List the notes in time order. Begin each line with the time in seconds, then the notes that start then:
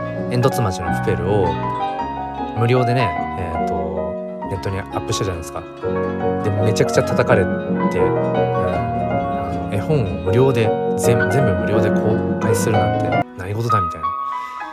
Already playing: A#1 D#5
0.15 F#3 C#4 F#4 C#5
0.51 F#5
0.86 B1 G5
1.27 D3 B3 G4
1.44 A5
1.63 B5
1.80 G5
1.99 C#2 A#5
2.17 F#5
2.38 C#3 B3 G#4 G#5
2.56 F#5
2.76 F5
3.16 D#2 F#5
3.55 F#3 A#3 F#4 F5
3.77 C#5
3.97 D#5
4.42 C#2 A#5
4.90 C#3 C#4 F4 G#5
5.83 F#1 F#2 C#4 F#4 A#4
6.03 C#3 A#3 C#4
6.20 F#1 F#2 A#4 C#5 F#5
6.42 C#3 A#3 C#4
6.57 F#1 F#2 F#4 A#4 D#5
6.78 C#3 A#3 C#4
6.85 F5
6.94 F#1 F#2 D#5
7.09 F3 G#3 C#4 B4
7.28 F#1 F#2 F4 G#4 C#5
7.50 F3 G#3 C#4
7.67 F#1 F#2
7.83 F3 G#3 C#4
7.98 E1 E2 E4 F#4 A#4
8.16 F#3 A#3 C#4 D#5
8.35 E1 E2 A#4 C#5 F#5
8.55 F#3 A#3 C#4
8.63 D#5
8.73 D#1 D#2 F5
8.93 F#3 B3
9.01 D#5
9.10 C#1 C#2 G#4 C#5 F5
9.31 G#3 C#4
9.51 C#1 C#2
9.72 G#3 C#4
9.91 C#1 C#2
10.10 G#3 C#4
10.26 F#1 F#2 C#4 F#4 A#4
10.46 F#3 A#3 C#4
10.64 F#1 F#2 A#4 C#5 F#5
10.86 F#3 A#3 C#4
11.03 F#1 F#2 F#4 A#4 D#5
11.22 F#3 A#3 C#4
11.30 F5
11.38 F#1 F#2 D#5
11.58 F3 G#3 C#4
11.72 F#1 F#2 F4 G#4 C#5
11.92 F3 G#3 C#4
12.10 F#1 F#2
12.28 F3 G#3 C#4
12.41 G#1 G#2 B4
12.48 A#4 B4
12.59 F3 B3 F4
12.74 A0 A1 C5 D#5 F#5
12.94 A3 C4 D#4
13.12 A#0 A#1 B4 D5 F5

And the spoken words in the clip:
煙突町のプペルを無料でねえっ、ー、とネットにアップしたじゃないですかでめちゃくちゃ叩かれて、うん、あの絵本を無料で全部無料で公開するなんて何事だみたいな、